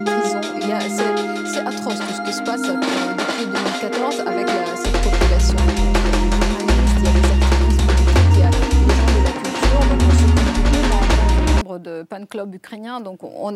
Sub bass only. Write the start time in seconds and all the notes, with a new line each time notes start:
4.85 F1
5.21 A#1
5.58 C2
5.77 F1
6.68 A#1
7.05 C2
7.79 C2
8.16 F2
8.53 G1
8.71 C2
9.63 G#1
10.00 D#2
10.37 B1
10.55 D#1
10.65 G#1
10.73 F1
11.10 A#1
11.47 C2